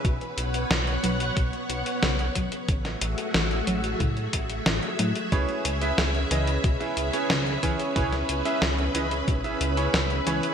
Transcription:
<<
  \new Staff \with { instrumentName = "String machine" } { \time 4/4 \key cis \minor \tempo 4 = 91 << { fis''1 | e''1~ | e''1~ | e''1 | } \\ { <b b' cis''>1 | <a fis' gis'>1 | <cis' b'>1~ | <cis' b'>1 | } >> }
  \new Staff \with { instrumentName = "Electric grand piano" } { \time 4/4 \key cis \minor r1 | r1 | <cis' e' gis' b' cis''>8. <cis' e' gis' b' e''>16 r8 <cis' e' gis' b' dis''>16 r8 <cis' e' gis' b' e''>8 <cis' e' gis' b' cis''>16 r8 <cis' e' gis' b' cis''>8 | <cis' e' gis' b' cis''>8. <cis' e' gis' b' e''>16 r8 <cis' e' gis' b' dis''>16 r8 <cis' e' gis' b' e''>8 <cis' e' gis' b' cis''>16 r8 <cis' e' gis' b' cis''>8 | }
  \new Staff \with { instrumentName = "Synth arpeggio sound" } { \clef bass \time 4/4 \key cis \minor b,16 r8. cis8 fis8 b,16 r8. cis8 fis8 | cis16 r8. e8 fis8 cis16 r8. e8 fis8 | b,16 r8. cis8 e8 b,16 r8. cis8 e8 | b,16 r8. cis8 e8 b,16 r8. cis8 e8 | }
  \new Staff \with { instrumentName = "Analog synth bass" } { \clef bass \time 4/4 \key cis \minor b,,8 b,,8 b,,8 b,,8 b,,8 b,,8 b,,8 b,,8 | a,,8 a,,8 a,,8 a,,8 a,8 a,,8 a,,8 a,8 | cis,8 cis,8 cis,8 cis,8 cis,8 cis,8 cis,8 cis,8 | cis,8 cis,8 cis,8 cis,8 gis,,8 cis,8 cis,8 cis,8 | }
  \new DrumStaff \with { instrumentName = "Drums" } \drummode { \time 4/4 <hh bd>16 hh16 hh16 hh16 <hh sn>16 hh16 hh16 hh16 <hh bd>16 hh16 hh16 hh16 <hh sn>16 hh16 <hh bd>16 hh16 | <hh bd>16 <hh sn>16 hh16 hh16 <hh sn>16 hh16 hh16 hh16 <hh bd>16 hh16 <hh bd>16 hh16 <hh sn>16 hh16 hh16 hh16 | <hh bd>16 hh16 hh16 hh16 <hh sn>16 hh16 hh16 hh16 <hh bd>16 hh16 hh16 hh16 <hh sn>16 hh16 <hh bd>16 hh16 | <hh bd>16 <hh sn>16 hh16 hh16 <hh sn>16 hh16 hh16 hh16 <hh bd>16 hh16 hh16 hh16 <hh sn>16 hh16 hh16 hh16 | }
>>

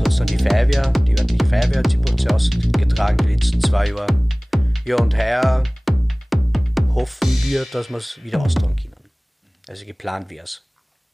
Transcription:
<<
  \new Staff \with { instrumentName = "Detuned saw bass" } { \clef bass \time 4/4 \key a \phrygian \tempo 4 = 134 r16 bes,,16 bes,,16 c,16 r16 bes,,16 bes,,16 bes,,16 r16 bes,,16 bes,,16 bes,,16 r16 bes,16 bes,,16 bes,,16 | r16 bes,,16 bes,,16 c,16 r16 bes,,16 bes,,16 bes,,16 r16 bes,,16 bes,,16 bes,,16 r16 bes,16 bes,,16 bes,,16 | r1 | r1 |
r1 | r1 | }
  \new DrumStaff \with { instrumentName = "Drums" } \drummode { \time 4/4 <hh bd>8 hho16 hh16 <hh bd>8 hho16 hh16 <hh bd>8 hho16 hh16 <hh bd>8 hho16 hh16 | <hh bd>8 hho16 hh16 <hh bd>8 hho16 hh16 <hh bd>8 hho16 hh16 <hh bd>8 hho16 hh16 | <hh bd>8 hho16 hh16 <hh bd>8 hho16 hh16 <hh bd>8 hho16 hh16 <hh bd>8 hho16 hh16 | <hh bd>8 hho16 hh16 <hh bd>8 hho16 hh16 <hh bd>8 <hho bd>16 hh16 <hh bd>8 hho16 hh16 |
<cymc bd>4 r4 r8 toml16 tomfh16 bd4 | r4 r4 r4 r4 | }
>>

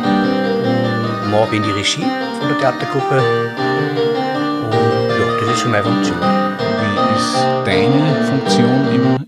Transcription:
<<
  \new Staff \with { instrumentName = "Harpsichord" } { \time 4/4 \key g \minor \tempo 4 = 79 << { g''2.~ g''8 r8 | d''2 bes'16 c''16 d''16 ees''16 f''4 | ees''8 c''16 d''16 ees''4 f''4 g''4 | } \\ { d'16 c'16 bes16 c'16 d'16 ees'16 f'16 ees'16 d'8 c'16 bes16 d'16 ees'16 f'16 g'16 | g'8 d'8 bes16 c'16 d'8 g'8 f'8 ees'8 d'8 | c'8 bes8 c'16 d'16 c'8 bes8 a8 bes4 | } >> }
  \new Staff \with { instrumentName = "Harpsichord" } { \clef bass \time 4/4 \key g \minor g,2.~ g,8 r8 | bes,8 c16 d4~ d16 bes,4 a,8 g,16 f,16 | g,8 a,8 bes,8 c8 d16 c16 bes,16 a,16 g,16 a,16 bes,16 c16 | }
>>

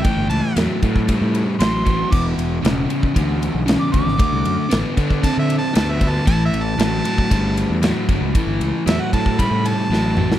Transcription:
<<
  \new Staff \with { instrumentName = "Harmonica" } { \time 4/4 \key a \mixolydian \tempo 4 = 116 g''8 a''8 r2 bis''4 | d'''16 r2. d'''16 d'''8~ | d'''4. r8 \tuplet 3/2 { a''8 e''8 a''8 a''8 e''8 a''8 } | \tuplet 3/2 { a''8 e''8 a''8 } a''2 r4 |
r4 e''16 fis''16 a''8 b''8 a''4. | }
  \new Staff \with { instrumentName = "Overdriven electric guitar" } { \clef bass \time 4/4 \key a \mixolydian <a, e>4 <a, fis>8 <a, fis>8 <a, g>4 <a, fis>8 <a, fis>8 | <e, b,>4 <e, cis>8 <e, cis>8 <e, d>4 <e, cis>8 <e, cis>8 | <d a>4 <d b>8 <d b>8 <d c'>4 <d b>8 <d b>8 | <a, e>4 <a, fis>8 <a, fis>8 <a, g>4 <a, fis>8 <a, fis>8 |
<a, e>4 <a, fis>8 <a, fis>8 <a, g>4 <a, fis>8 <a, fis>8 | }
  \new Staff \with { instrumentName = "Fingered electric bass" } { \clef bass \time 4/4 \key a \mixolydian r16 g,,16 cis,16 r16 e,16 r16 a,8. a,8 r16 a,,4 | e,,8 e,,8 e,,8 r8 d,8. b,,8 r16 d,16 gis,,16 | d,16 c,16 fis,16 r16 a,,16 r16 d8. d8 r16 d,4 | a,,8 a,,8 a,,8 r8 g,,8. e,8 r16 g,,16 cis,16 |
r16 g,,16 cis,16 r16 e,16 r16 a,8. a,8 r16 a,,4 | }
  \new DrumStaff \with { instrumentName = "Drums" } \drummode { \time 4/4 <bd cymr>8 cymr8 <cymr sn>8 <bd cymr>16 bd16 <bd cymr>8 cymr8 <cymr sn>8 <bd cymr>8 | <cymc bd>8 cymr8 <cymr sn>8 cymr16 bd16 <bd cymr>8 cymr8 <cymr sn>8 <bd cymr>16 sn16 | <bd cymr>8 cymr8 <cymr sn>8 <bd cymr>16 bd16 <bd cymr>8 cymr8 <cymr sn>8 <bd cymr>8 | <bd cymr>8 cymr8 <cymr sn>8 cymr16 bd16 <bd cymr>8 cymr8 <cymr sn>8 <bd cymr>8 |
<bd cymr>8 cymr8 <cymr sn>8 <bd cymr>16 bd16 <bd cymr>8 cymr8 sn8 toml16 sn16 | }
>>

